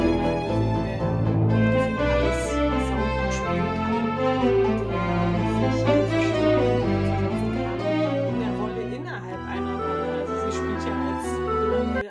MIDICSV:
0, 0, Header, 1, 9, 480
1, 0, Start_track
1, 0, Key_signature, 0, "minor"
1, 0, Tempo, 500000
1, 469, Time_signature, 2, 2, 24, 8
1, 1906, Tempo, 483481
1, 5266, Key_signature, 1, "minor"
1, 6706, Tempo, 496689
1, 9106, Tempo, 481928
1, 11804, End_track
2, 0, Start_track
2, 0, Title_t, "Violin section"
2, 0, Program_c, 0, 48
2, 0, Note_on_c, 0, 80, 100
2, 209, Note_off_c, 0, 80, 0
2, 221, Note_on_c, 0, 80, 93
2, 461, Note_off_c, 0, 80, 0
2, 473, Note_on_c, 0, 81, 84
2, 1197, Note_off_c, 0, 81, 0
2, 1431, Note_on_c, 0, 72, 62
2, 1871, Note_off_c, 0, 72, 0
2, 1915, Note_on_c, 0, 68, 59
2, 2362, Note_off_c, 0, 68, 0
2, 2394, Note_on_c, 0, 69, 70
2, 3795, Note_off_c, 0, 69, 0
2, 3833, Note_on_c, 0, 72, 69
2, 5226, Note_off_c, 0, 72, 0
2, 5279, Note_on_c, 0, 72, 71
2, 6193, Note_off_c, 0, 72, 0
2, 6226, Note_on_c, 0, 71, 67
2, 6672, Note_off_c, 0, 71, 0
2, 6716, Note_on_c, 0, 76, 65
2, 7149, Note_off_c, 0, 76, 0
2, 7186, Note_on_c, 0, 77, 64
2, 7626, Note_off_c, 0, 77, 0
2, 7663, Note_on_c, 0, 79, 59
2, 8143, Note_off_c, 0, 79, 0
2, 8154, Note_on_c, 0, 76, 53
2, 8621, Note_off_c, 0, 76, 0
2, 8636, Note_on_c, 0, 75, 49
2, 8713, Note_off_c, 0, 75, 0
2, 9106, Note_on_c, 0, 83, 48
2, 9558, Note_off_c, 0, 83, 0
2, 9607, Note_on_c, 0, 79, 44
2, 10082, Note_off_c, 0, 79, 0
2, 10084, Note_on_c, 0, 81, 49
2, 11019, Note_off_c, 0, 81, 0
2, 11039, Note_on_c, 0, 83, 53
2, 11804, Note_off_c, 0, 83, 0
2, 11804, End_track
3, 0, Start_track
3, 0, Title_t, "Violin section"
3, 0, Program_c, 1, 48
3, 227, Note_on_c, 1, 71, 57
3, 230, Note_on_c, 1, 74, 58
3, 304, Note_off_c, 1, 71, 0
3, 307, Note_off_c, 1, 74, 0
3, 464, Note_on_c, 1, 69, 54
3, 465, Note_on_c, 1, 72, 56
3, 541, Note_off_c, 1, 69, 0
3, 541, Note_off_c, 1, 72, 0
3, 712, Note_on_c, 1, 69, 53
3, 716, Note_on_c, 1, 72, 52
3, 788, Note_off_c, 1, 69, 0
3, 792, Note_off_c, 1, 72, 0
3, 956, Note_on_c, 1, 72, 53
3, 957, Note_on_c, 1, 69, 55
3, 1033, Note_off_c, 1, 72, 0
3, 1034, Note_off_c, 1, 69, 0
3, 1199, Note_on_c, 1, 69, 52
3, 1199, Note_on_c, 1, 72, 54
3, 1276, Note_off_c, 1, 69, 0
3, 1276, Note_off_c, 1, 72, 0
3, 1435, Note_on_c, 1, 69, 70
3, 1511, Note_off_c, 1, 69, 0
3, 1681, Note_on_c, 1, 72, 70
3, 1907, Note_off_c, 1, 72, 0
3, 1915, Note_on_c, 1, 74, 80
3, 2149, Note_on_c, 1, 76, 81
3, 2153, Note_off_c, 1, 74, 0
3, 2391, Note_off_c, 1, 76, 0
3, 2398, Note_on_c, 1, 74, 74
3, 2477, Note_off_c, 1, 74, 0
3, 2636, Note_on_c, 1, 72, 71
3, 2716, Note_off_c, 1, 72, 0
3, 2875, Note_on_c, 1, 69, 73
3, 3109, Note_on_c, 1, 67, 72
3, 3111, Note_off_c, 1, 69, 0
3, 3350, Note_on_c, 1, 65, 72
3, 3352, Note_off_c, 1, 67, 0
3, 3587, Note_off_c, 1, 65, 0
3, 3588, Note_on_c, 1, 69, 72
3, 3823, Note_on_c, 1, 70, 77
3, 3830, Note_off_c, 1, 69, 0
3, 3903, Note_off_c, 1, 70, 0
3, 4067, Note_on_c, 1, 72, 79
3, 4303, Note_off_c, 1, 72, 0
3, 4305, Note_on_c, 1, 71, 86
3, 4384, Note_off_c, 1, 71, 0
3, 4539, Note_on_c, 1, 69, 78
3, 4619, Note_off_c, 1, 69, 0
3, 4784, Note_on_c, 1, 65, 81
3, 5254, Note_off_c, 1, 65, 0
3, 5260, Note_on_c, 1, 69, 81
3, 5504, Note_off_c, 1, 69, 0
3, 5512, Note_on_c, 1, 72, 78
3, 5747, Note_on_c, 1, 74, 88
3, 5750, Note_off_c, 1, 72, 0
3, 5985, Note_on_c, 1, 76, 89
3, 5988, Note_off_c, 1, 74, 0
3, 6223, Note_on_c, 1, 75, 82
3, 6225, Note_off_c, 1, 76, 0
3, 6302, Note_off_c, 1, 75, 0
3, 6460, Note_on_c, 1, 71, 78
3, 6698, Note_off_c, 1, 71, 0
3, 6702, Note_on_c, 1, 67, 76
3, 7167, Note_on_c, 1, 69, 69
3, 7175, Note_off_c, 1, 67, 0
3, 7244, Note_off_c, 1, 69, 0
3, 7410, Note_on_c, 1, 72, 68
3, 7487, Note_off_c, 1, 72, 0
3, 7645, Note_on_c, 1, 75, 72
3, 7723, Note_off_c, 1, 75, 0
3, 7885, Note_on_c, 1, 73, 57
3, 8128, Note_on_c, 1, 71, 53
3, 8129, Note_off_c, 1, 73, 0
3, 8618, Note_off_c, 1, 71, 0
3, 9104, Note_on_c, 1, 79, 44
3, 10033, Note_off_c, 1, 79, 0
3, 10078, Note_on_c, 1, 76, 47
3, 10548, Note_off_c, 1, 76, 0
3, 10560, Note_on_c, 1, 76, 50
3, 10792, Note_off_c, 1, 76, 0
3, 10792, Note_on_c, 1, 81, 54
3, 11027, Note_off_c, 1, 81, 0
3, 11036, Note_on_c, 1, 78, 50
3, 11497, Note_off_c, 1, 78, 0
3, 11509, Note_on_c, 1, 78, 51
3, 11804, Note_off_c, 1, 78, 0
3, 11804, End_track
4, 0, Start_track
4, 0, Title_t, "Clarinet"
4, 0, Program_c, 2, 71
4, 9111, Note_on_c, 2, 64, 65
4, 9351, Note_on_c, 2, 67, 64
4, 9366, Note_off_c, 2, 64, 0
4, 9580, Note_off_c, 2, 67, 0
4, 9586, Note_on_c, 2, 69, 67
4, 9831, Note_on_c, 2, 71, 73
4, 9846, Note_off_c, 2, 69, 0
4, 10059, Note_off_c, 2, 71, 0
4, 10065, Note_on_c, 2, 69, 62
4, 10305, Note_off_c, 2, 69, 0
4, 10315, Note_on_c, 2, 66, 68
4, 10549, Note_on_c, 2, 64, 71
4, 10564, Note_off_c, 2, 66, 0
4, 11016, Note_off_c, 2, 64, 0
4, 11022, Note_on_c, 2, 66, 69
4, 11259, Note_off_c, 2, 66, 0
4, 11265, Note_on_c, 2, 69, 78
4, 11499, Note_off_c, 2, 69, 0
4, 11505, Note_on_c, 2, 71, 77
4, 11613, Note_off_c, 2, 71, 0
4, 11740, Note_on_c, 2, 72, 78
4, 11804, Note_off_c, 2, 72, 0
4, 11804, End_track
5, 0, Start_track
5, 0, Title_t, "Viola section"
5, 0, Program_c, 3, 48
5, 231, Note_on_c, 3, 64, 58
5, 233, Note_on_c, 3, 52, 60
5, 308, Note_off_c, 3, 64, 0
5, 310, Note_off_c, 3, 52, 0
5, 471, Note_on_c, 3, 52, 61
5, 472, Note_on_c, 3, 64, 63
5, 548, Note_off_c, 3, 52, 0
5, 549, Note_off_c, 3, 64, 0
5, 711, Note_on_c, 3, 52, 50
5, 713, Note_on_c, 3, 64, 52
5, 788, Note_off_c, 3, 52, 0
5, 790, Note_off_c, 3, 64, 0
5, 959, Note_on_c, 3, 52, 54
5, 959, Note_on_c, 3, 64, 52
5, 1036, Note_off_c, 3, 52, 0
5, 1036, Note_off_c, 3, 64, 0
5, 1202, Note_on_c, 3, 64, 51
5, 1203, Note_on_c, 3, 52, 50
5, 1279, Note_off_c, 3, 64, 0
5, 1280, Note_off_c, 3, 52, 0
5, 1440, Note_on_c, 3, 72, 83
5, 1876, Note_off_c, 3, 72, 0
5, 1908, Note_on_c, 3, 71, 76
5, 2392, Note_off_c, 3, 71, 0
5, 2392, Note_on_c, 3, 69, 76
5, 2866, Note_off_c, 3, 69, 0
5, 2877, Note_on_c, 3, 72, 80
5, 3347, Note_off_c, 3, 72, 0
5, 3362, Note_on_c, 3, 69, 84
5, 4313, Note_off_c, 3, 69, 0
5, 4318, Note_on_c, 3, 67, 89
5, 4782, Note_off_c, 3, 67, 0
5, 4797, Note_on_c, 3, 65, 73
5, 5261, Note_off_c, 3, 65, 0
5, 5277, Note_on_c, 3, 64, 81
5, 5743, Note_off_c, 3, 64, 0
5, 5755, Note_on_c, 3, 67, 84
5, 6221, Note_off_c, 3, 67, 0
5, 6228, Note_on_c, 3, 66, 72
5, 6707, Note_off_c, 3, 66, 0
5, 6712, Note_on_c, 3, 64, 75
5, 7179, Note_on_c, 3, 65, 76
5, 7180, Note_off_c, 3, 64, 0
5, 7646, Note_off_c, 3, 65, 0
5, 7660, Note_on_c, 3, 67, 65
5, 8142, Note_off_c, 3, 67, 0
5, 8145, Note_on_c, 3, 66, 57
5, 8869, Note_off_c, 3, 66, 0
5, 9108, Note_on_c, 3, 59, 48
5, 10036, Note_off_c, 3, 59, 0
5, 10080, Note_on_c, 3, 60, 51
5, 11036, Note_off_c, 3, 60, 0
5, 11039, Note_on_c, 3, 59, 54
5, 11503, Note_off_c, 3, 59, 0
5, 11512, Note_on_c, 3, 57, 55
5, 11804, Note_off_c, 3, 57, 0
5, 11804, End_track
6, 0, Start_track
6, 0, Title_t, "French horn section"
6, 0, Program_c, 4, 60
6, 0, Note_on_c, 4, 62, 74
6, 0, Note_on_c, 4, 64, 76
6, 468, Note_off_c, 4, 64, 0
6, 475, Note_off_c, 4, 62, 0
6, 480, Note_on_c, 4, 60, 62
6, 480, Note_on_c, 4, 64, 61
6, 902, Note_off_c, 4, 60, 0
6, 902, Note_off_c, 4, 64, 0
6, 962, Note_on_c, 4, 60, 65
6, 1183, Note_off_c, 4, 60, 0
6, 1186, Note_on_c, 4, 64, 67
6, 1430, Note_off_c, 4, 64, 0
6, 11804, End_track
7, 0, Start_track
7, 0, Title_t, "Cello section"
7, 0, Program_c, 5, 48
7, 0, Note_on_c, 5, 40, 86
7, 411, Note_off_c, 5, 40, 0
7, 466, Note_on_c, 5, 45, 68
7, 895, Note_off_c, 5, 45, 0
7, 953, Note_on_c, 5, 45, 66
7, 1378, Note_off_c, 5, 45, 0
7, 1432, Note_on_c, 5, 57, 86
7, 1653, Note_off_c, 5, 57, 0
7, 1668, Note_on_c, 5, 60, 80
7, 1745, Note_off_c, 5, 60, 0
7, 1905, Note_on_c, 5, 62, 101
7, 2143, Note_off_c, 5, 62, 0
7, 2151, Note_on_c, 5, 64, 92
7, 2391, Note_on_c, 5, 62, 91
7, 2392, Note_off_c, 5, 64, 0
7, 2629, Note_off_c, 5, 62, 0
7, 2638, Note_on_c, 5, 60, 86
7, 2878, Note_off_c, 5, 60, 0
7, 2879, Note_on_c, 5, 57, 91
7, 2958, Note_off_c, 5, 57, 0
7, 3116, Note_on_c, 5, 55, 82
7, 3351, Note_off_c, 5, 55, 0
7, 3361, Note_on_c, 5, 53, 84
7, 3592, Note_off_c, 5, 53, 0
7, 3600, Note_on_c, 5, 57, 82
7, 3831, Note_off_c, 5, 57, 0
7, 3838, Note_on_c, 5, 58, 93
7, 4073, Note_off_c, 5, 58, 0
7, 4081, Note_on_c, 5, 60, 90
7, 4310, Note_off_c, 5, 60, 0
7, 4317, Note_on_c, 5, 59, 98
7, 4553, Note_off_c, 5, 59, 0
7, 4556, Note_on_c, 5, 57, 96
7, 4635, Note_off_c, 5, 57, 0
7, 4795, Note_on_c, 5, 53, 100
7, 5260, Note_off_c, 5, 53, 0
7, 5272, Note_on_c, 5, 57, 96
7, 5510, Note_off_c, 5, 57, 0
7, 5513, Note_on_c, 5, 60, 94
7, 5592, Note_off_c, 5, 60, 0
7, 5755, Note_on_c, 5, 62, 109
7, 5835, Note_off_c, 5, 62, 0
7, 5992, Note_on_c, 5, 64, 97
7, 6224, Note_off_c, 5, 64, 0
7, 6232, Note_on_c, 5, 63, 97
7, 6463, Note_off_c, 5, 63, 0
7, 6474, Note_on_c, 5, 59, 90
7, 6710, Note_off_c, 5, 59, 0
7, 6715, Note_on_c, 5, 55, 92
7, 7172, Note_off_c, 5, 55, 0
7, 7180, Note_on_c, 5, 57, 83
7, 7416, Note_off_c, 5, 57, 0
7, 7418, Note_on_c, 5, 60, 77
7, 7653, Note_on_c, 5, 63, 92
7, 7656, Note_off_c, 5, 60, 0
7, 7890, Note_off_c, 5, 63, 0
7, 7896, Note_on_c, 5, 61, 74
7, 8139, Note_off_c, 5, 61, 0
7, 8146, Note_on_c, 5, 59, 66
7, 8618, Note_off_c, 5, 59, 0
7, 9595, Note_on_c, 5, 62, 63
7, 10042, Note_off_c, 5, 62, 0
7, 10083, Note_on_c, 5, 60, 51
7, 11035, Note_on_c, 5, 59, 55
7, 11037, Note_off_c, 5, 60, 0
7, 11496, Note_off_c, 5, 59, 0
7, 11508, Note_on_c, 5, 59, 63
7, 11804, Note_off_c, 5, 59, 0
7, 11804, End_track
8, 0, Start_track
8, 0, Title_t, "Timpani"
8, 0, Program_c, 6, 47
8, 472, Note_on_c, 6, 45, 42
8, 530, Note_off_c, 6, 45, 0
8, 541, Note_on_c, 6, 45, 38
8, 606, Note_off_c, 6, 45, 0
8, 618, Note_on_c, 6, 45, 44
8, 680, Note_off_c, 6, 45, 0
8, 691, Note_on_c, 6, 45, 46
8, 747, Note_off_c, 6, 45, 0
8, 758, Note_on_c, 6, 45, 51
8, 825, Note_off_c, 6, 45, 0
8, 836, Note_on_c, 6, 45, 52
8, 897, Note_off_c, 6, 45, 0
8, 908, Note_on_c, 6, 45, 58
8, 981, Note_off_c, 6, 45, 0
8, 991, Note_on_c, 6, 45, 73
8, 1050, Note_off_c, 6, 45, 0
8, 1062, Note_on_c, 6, 45, 74
8, 1129, Note_off_c, 6, 45, 0
8, 1141, Note_on_c, 6, 45, 78
8, 1200, Note_off_c, 6, 45, 0
8, 1212, Note_on_c, 6, 45, 93
8, 1276, Note_off_c, 6, 45, 0
8, 1288, Note_on_c, 6, 45, 97
8, 1347, Note_off_c, 6, 45, 0
8, 1358, Note_on_c, 6, 45, 101
8, 1428, Note_off_c, 6, 45, 0
8, 8139, Note_on_c, 6, 47, 76
8, 8590, Note_off_c, 6, 47, 0
8, 11804, End_track
9, 0, Start_track
9, 0, Title_t, "Double bass section"
9, 0, Program_c, 7, 48
9, 0, Note_on_c, 7, 28, 77
9, 412, Note_off_c, 7, 28, 0
9, 465, Note_on_c, 7, 33, 70
9, 895, Note_off_c, 7, 33, 0
9, 955, Note_on_c, 7, 33, 67
9, 1380, Note_off_c, 7, 33, 0
9, 1436, Note_on_c, 7, 33, 67
9, 1874, Note_off_c, 7, 33, 0
9, 1908, Note_on_c, 7, 35, 68
9, 2387, Note_on_c, 7, 36, 70
9, 2392, Note_off_c, 7, 35, 0
9, 3334, Note_off_c, 7, 36, 0
9, 3363, Note_on_c, 7, 29, 67
9, 3827, Note_off_c, 7, 29, 0
9, 3842, Note_on_c, 7, 31, 66
9, 4315, Note_off_c, 7, 31, 0
9, 4319, Note_on_c, 7, 33, 77
9, 6220, Note_off_c, 7, 33, 0
9, 6232, Note_on_c, 7, 33, 75
9, 6699, Note_off_c, 7, 33, 0
9, 6713, Note_on_c, 7, 31, 75
9, 7181, Note_off_c, 7, 31, 0
9, 7183, Note_on_c, 7, 33, 68
9, 7625, Note_off_c, 7, 33, 0
9, 7661, Note_on_c, 7, 34, 58
9, 8142, Note_off_c, 7, 34, 0
9, 8148, Note_on_c, 7, 35, 49
9, 8619, Note_off_c, 7, 35, 0
9, 8630, Note_on_c, 7, 35, 51
9, 8908, Note_off_c, 7, 35, 0
9, 9111, Note_on_c, 7, 40, 51
9, 10995, Note_off_c, 7, 40, 0
9, 11035, Note_on_c, 7, 39, 54
9, 11804, Note_off_c, 7, 39, 0
9, 11804, End_track
0, 0, End_of_file